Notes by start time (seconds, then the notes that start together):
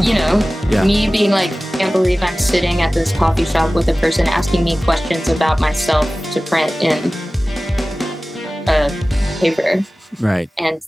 Already playing: D#1 G3 A#3 G4
0.06 D3, snare, ride
0.19 snare, ride
0.28 A#3 D#4 G4 D#5, snare, ride
0.41 D#3, snare, ride
0.50 snare, ride
0.63 D#1, kick
0.72 snare, ride
0.85 D#1, ride
0.94 D4, ride
1.07 A#3 D#4 G4 D#5
1.16 ride
1.29 G3
1.38 D3, ride
1.51 D#3, snare
1.60 D#3, ride
1.74 snare
1.83 A#3 D4 D#4 G4 D#5, ride
1.96 ride
2.04 D3 G3 A#3 F4, kick, ride
2.17 G3
2.27 ride
2.40 G1, kick
2.49 snare, ride
2.62 G1
2.71 F4, ride
2.93 ride
3.06 G2 A#3
3.15 D4, kick, ride
3.28 kick
3.37 G1 G3, snare, ride
3.50 snare
3.59 F3, ride
3.81 kick, ride
3.94 G3
4.03 snare, ride
4.16 G1, kick
4.26 snare, ride
4.38 G1, ride
4.48 F4, ride
4.70 G1, ride
4.82 A#3, kick
4.92 D4, ride
5.05 snare
5.14 G3, ride
5.27 C2, snare
5.36 F3, ride
5.49 kick
5.58 kick, ride
5.71 G3
5.80 ride
5.93 kick
6.02 snare, ride
6.24 F4, ride
6.46 ride
6.59 A#3
6.68 D4, ride
6.90 G3, snare, ride
7.03 snare
7.12 F3, ride
7.34 kick, ride
7.47 G3
7.56 snare, ride
7.69 kick
7.78 snare, ride
7.91 ride
8.01 F4, snare, ride
8.23 ride
8.35 A#3
8.44 D4
8.66 G3, kick, ride
8.88 F3, ride
9.01 kick
9.11 G1 D3 G3 A#3 F4, kick, crash